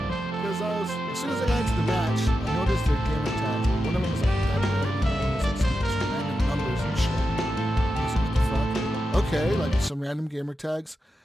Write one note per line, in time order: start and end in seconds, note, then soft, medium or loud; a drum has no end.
0.00 0.10 D5 medium
0.10 0.48 F2 medium
0.10 0.49 C3 medium
0.10 0.32 F3 medium
0.10 0.30 A3 medium
0.10 0.30 C4 medium
0.10 1.47 A4 medium
0.10 0.48 C5 medium
0.10 0.29 C5 loud
0.31 0.49 F3 medium
0.31 0.50 A3 medium
0.31 0.50 C4 medium
0.31 0.68 A4 medium
0.48 0.89 F2 medium
0.48 0.87 C3 medium
0.48 0.69 F3 medium
0.48 0.69 A3 loud
0.48 0.68 C4 loud
0.48 0.69 A4 medium
0.69 0.88 F3 medium
0.69 0.88 A3 medium
0.69 0.89 C4 medium
0.69 0.87 A4 medium
0.69 1.08 C5 medium
0.88 1.27 C3 medium
0.88 1.09 F3 medium
0.88 1.07 A3 medium
0.88 1.06 C4 medium
0.88 1.25 C5 loud
1.08 1.27 F2 medium
1.08 1.28 F3 medium
1.08 1.27 A3 medium
1.08 1.28 C4 medium
1.08 1.28 A4 medium
1.26 1.46 F2 medium
1.26 1.47 G2 medium
1.26 1.47 C3 medium
1.26 1.47 F3 medium
1.26 1.47 A3 medium
1.26 1.47 C4 loud
1.26 1.45 A#4 medium
1.26 1.48 D5 medium
1.47 1.65 A1 loud
1.47 1.88 A2 loud
1.47 1.89 E3 medium
1.47 1.69 A3 loud
1.47 1.68 C4 loud
1.47 1.68 E4 loud
1.47 1.85 A4 loud
1.47 1.87 C5 medium
1.47 kick loud
1.47 crash loud
1.68 1.89 A3 medium
1.68 1.89 C4 medium
1.68 1.89 E4 medium
1.68 kick medium
1.68 snare soft
1.68 ride medium
1.79 2.04 A1 medium
1.87 2.27 A2 medium
1.87 2.27 E3 medium
1.87 2.10 A3 loud
1.87 2.08 C4 medium
1.87 2.08 E4 medium
1.87 2.27 G4 medium
1.87 2.07 A4 medium
1.87 2.10 A4 loud
1.87 snare loud
1.87 ride loud
2.07 2.24 A2 medium
2.07 2.28 A3 medium
2.07 2.28 C4 medium
2.07 2.28 E4 medium
2.07 2.27 G4 medium
2.07 2.46 C5 medium
2.07 ride medium
2.27 2.35 G1 loud
2.27 2.66 E3 medium
2.27 2.48 A3 medium
2.27 2.46 C4 medium
2.27 2.45 E4 medium
2.27 2.47 G4 medium
2.27 2.36 A4 loud
2.27 kick loud
2.27 ride medium
2.46 2.55 D2 loud
2.46 2.84 A2 medium
2.46 2.67 A3 medium
2.46 2.67 C4 medium
2.46 2.67 E4 medium
2.46 2.57 F4 medium
2.46 2.66 G4 medium
2.46 2.65 A4 loud
2.46 snare soft
2.46 ride medium
2.57 2.66 G4 medium
2.66 2.75 A1 medium
2.66 2.85 A2 medium
2.66 2.85 E3 medium
2.66 2.87 A3 loud
2.66 2.86 C4 loud
2.66 2.87 E4 loud
2.66 2.89 G4 medium
2.66 2.84 C5 medium
2.66 2.85 C5 loud
2.66 kick medium
2.66 snare soft
2.66 ride medium
2.86 2.94 C2 loud
2.86 3.25 A2 medium
2.86 3.26 E3 medium
2.86 3.08 A3 loud
2.86 3.06 C4 loud
2.86 3.05 E4 loud
2.86 3.23 A4 loud
2.86 3.25 C5 medium
2.86 kick loud
2.86 ride loud
2.96 3.30 A2 medium
3.06 3.28 A3 medium
3.06 3.28 C4 medium
3.06 3.28 E4 medium
3.06 kick medium
3.06 ride medium
3.26 3.65 A2 medium
3.26 3.65 E3 loud
3.26 3.48 A3 loud
3.26 3.47 C4 medium
3.26 3.46 E4 loud
3.26 3.46 G4 medium
3.26 3.45 A4 medium
3.26 3.81 A4 medium
3.26 snare loud
3.26 ride medium
3.35 3.87 A2 medium
3.45 3.67 A3 medium
3.45 3.66 C4 medium
3.45 3.67 E4 medium
3.45 4.84 G4 medium
3.45 3.84 C5 medium
3.45 ride medium
3.64 3.84 C3 medium
3.64 4.04 E3 medium
3.64 3.88 A3 medium
3.64 3.87 C4 medium
3.64 3.85 E4 loud
3.64 kick loud
3.64 ride loud
3.84 4.04 A#2 medium
3.84 4.05 C4 medium
3.84 4.06 E4 medium
3.84 4.04 G4 medium
3.84 ride medium
3.89 4.06 A3 medium
3.94 4.05 C2 medium
4.04 4.21 E2 loud
4.04 4.23 A2 medium
4.04 4.23 E3 medium
4.04 4.26 A3 loud
4.04 4.24 C4 medium
4.04 4.24 E4 medium
4.04 4.23 C5 medium
4.04 snare soft
4.04 ride medium
4.23 4.40 G1 loud
4.23 4.63 G2 medium
4.23 4.63 D3 loud
4.23 4.46 G3 medium
4.23 4.44 D4 loud
4.23 4.59 G4 loud
4.23 4.62 D5 loud
4.23 kick loud
4.23 crash loud
4.27 4.45 A#3 loud
4.43 4.64 G3 medium
4.43 4.65 A#3 medium
4.43 4.65 D4 medium
4.43 kick medium
4.43 ride medium
4.54 4.79 G1 medium
4.54 4.86 A#4 loud
4.62 5.02 G2 medium
4.62 5.02 D3 medium
4.62 4.86 G3 medium
4.62 4.84 A#3 medium
4.62 4.73 C4 medium
4.62 4.83 D4 loud
4.62 4.81 A#4 medium
4.62 snare loud
4.62 ride loud
4.73 5.02 D4 medium
4.82 4.99 G2 medium
4.82 5.03 A#3 medium
4.82 5.04 D4 medium
4.82 5.21 F4 medium
4.82 5.21 D5 medium
4.82 5.03 D5 loud
4.82 ride medium
4.86 5.03 G3 medium
5.02 5.11 F1 loud
5.02 5.42 D3 medium
5.02 5.24 G3 medium
5.02 5.22 A#3 medium
5.02 5.22 D4 medium
5.02 5.40 E5 loud
5.02 kick medium
5.02 ride medium
5.20 5.30 C2 medium
5.20 5.59 D3 medium
5.20 5.42 A#3 medium
5.20 5.43 D4 medium
5.20 6.18 F4 medium
5.20 5.41 A4 medium
5.20 ride medium
5.25 5.43 G3 medium
5.40 5.50 G1 medium
5.40 5.61 G2 medium
5.40 5.61 D3 medium
5.40 5.62 G3 loud
5.40 5.62 A#3 loud
5.40 5.58 D5 medium
5.40 5.52 D5 loud
5.40 kick medium
5.40 snare soft
5.40 ride medium
5.44 5.63 D4 loud
5.60 5.69 A#1 loud
5.60 5.99 G2 medium
5.60 6.00 D3 medium
5.60 5.82 G3 loud
5.60 5.81 A#3 loud
5.60 5.80 C5 loud
5.60 5.99 D5 medium
5.60 kick loud
5.60 ride loud
5.64 5.80 D4 loud
5.71 6.05 G2 medium
5.81 6.01 G3 medium
5.81 6.01 A#3 medium
5.81 6.01 D4 medium
5.81 6.23 A#4 loud
5.81 kick medium
5.81 ride medium
6.00 6.39 G2 medium
6.00 6.39 D3 medium
6.00 6.22 G3 medium
6.00 6.20 A#3 medium
6.00 6.10 C4 medium
6.00 6.19 D4 loud
6.00 6.19 A#4 medium
6.00 snare loud
6.00 ride medium
6.10 6.61 G2 medium
6.10 6.39 D4 medium
6.19 6.41 G3 medium
6.19 6.41 A#3 medium
6.19 6.41 D4 medium
6.19 6.58 F4 medium
6.19 6.41 A4 medium
6.19 6.59 D5 medium
6.19 ride medium
6.40 6.79 D3 medium
6.40 6.62 G3 medium
6.40 6.60 A#3 medium
6.40 6.59 D4 medium
6.40 6.81 C5 loud
6.40 kick loud
6.40 snare soft
6.40 ride loud
6.59 6.96 D3 medium
6.59 6.79 G3 medium
6.59 6.79 A#3 medium
6.59 6.80 D4 medium
6.59 6.98 F4 medium
6.59 6.78 A4 medium
6.59 ride medium
6.68 6.80 A#1 medium
6.78 6.96 G#1 loud
6.78 6.97 G2 loud
6.78 6.98 D3 medium
6.78 6.99 G3 medium
6.78 6.98 A#3 medium
6.78 6.98 D4 loud
6.78 6.91 A#4 medium
6.78 6.98 D5 medium
6.78 ride medium
6.91 6.99 A#4 medium
6.98 7.15 A1 medium
6.98 7.36 A2 medium
6.98 7.37 E3 loud
6.98 7.18 A3 loud
6.98 7.18 C4 medium
6.98 7.17 E4 loud
6.98 7.38 G4 medium
6.98 8.35 A4 loud
6.98 7.37 C5 medium
6.98 kick loud
6.98 crash loud
7.17 7.37 A3 medium
7.17 7.38 C4 medium
7.17 7.38 E4 medium
7.17 kick medium
7.17 ride medium
7.28 7.54 A1 medium
7.37 7.76 A2 medium
7.37 7.76 E3 medium
7.37 7.58 A3 loud
7.37 7.56 C4 loud
7.37 7.56 E4 loud
7.37 7.57 G4 medium
7.37 7.57 A4 medium
7.37 snare loud
7.37 ride medium
7.56 7.74 A2 medium
7.56 7.77 A3 medium
7.56 7.77 C4 medium
7.56 7.78 E4 medium
7.56 7.69 F4 medium
7.56 7.96 C5 medium
7.56 ride medium
7.69 7.78 G4 medium
7.77 7.85 G1 loud
7.77 8.15 E3 medium
7.77 7.98 A3 medium
7.77 7.97 C4 medium
7.77 7.95 E4 medium
7.77 7.97 G4 medium
7.77 kick loud
7.77 ride medium
7.96 8.06 D2 loud
7.96 8.34 A2 medium
7.96 8.16 A3 medium
7.96 8.16 C4 medium
7.96 8.16 E4 medium
7.96 8.16 G4 medium
7.96 8.17 G4 medium
7.96 ride medium
8.16 8.25 A1 medium
8.16 8.34 A2 medium
8.16 8.34 E3 medium
8.16 8.36 A3 loud
8.16 8.36 C4 loud
8.16 8.36 E4 medium
8.16 8.39 G4 medium
8.16 8.34 C5 medium
8.16 kick medium
8.16 ride medium
8.35 8.44 C2 loud
8.35 8.75 A2 medium
8.35 8.75 E3 medium
8.35 8.58 A3 loud
8.35 8.56 C4 loud
8.35 8.55 E4 loud
8.35 8.72 A4 loud
8.35 8.75 C5 medium
8.35 kick loud
8.35 ride loud
8.46 8.80 A2 medium
8.55 8.77 A3 medium
8.55 8.76 C4 medium
8.55 8.76 E4 medium
8.55 kick medium
8.55 ride medium
8.74 9.15 A2 medium
8.74 9.14 E3 loud
8.74 8.96 A3 loud
8.74 8.94 C4 loud
8.74 8.94 E4 loud
8.74 8.85 F4 medium
8.74 8.94 A4 medium
8.74 9.30 A4 medium
8.74 snare loud
8.74 ride loud
8.85 9.36 A2 medium
8.85 8.94 G4 medium
8.94 9.16 A3 medium
8.94 9.15 C4 medium
8.94 9.16 E4 medium
8.94 9.71 G4 medium
8.94 9.33 C5 medium
8.94 ride medium
9.14 9.33 C3 medium
9.14 9.53 E3 medium
9.14 9.36 A3 medium
9.14 9.35 C4 medium
9.14 9.34 E4 medium
9.14 kick loud
9.14 ride loud
9.33 9.53 A#2 medium
9.33 9.55 A3 medium
9.33 9.54 C4 medium
9.33 9.54 E4 medium
9.33 9.53 G4 medium
9.33 snare soft
9.33 ride medium
9.44 9.55 C2 medium
9.52 9.71 E2 medium
9.52 9.72 A2 medium
9.52 9.72 E3 medium
9.52 9.74 A3 medium
9.52 9.73 C4 loud
9.52 9.73 E4 loud
9.52 9.71 C5 medium
9.52 ride medium
9.72 9.88 G1 loud
9.72 9.88 G2 loud
9.72 9.88 D3 loud
9.72 9.88 G3 loud
9.72 9.88 A#3 loud
9.72 9.88 D4 loud
9.72 9.88 F4 medium
9.72 9.88 G4 loud
9.72 9.88 D5 medium
9.72 kick loud
9.72 crash loud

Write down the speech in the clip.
Because I was, as soon as I got into the match, I noticed their gamer tags where one of them was like Pepe and the other one was like some, some random numbers and shit. And I was like, what the fuck? Okay, like some random gamer tags.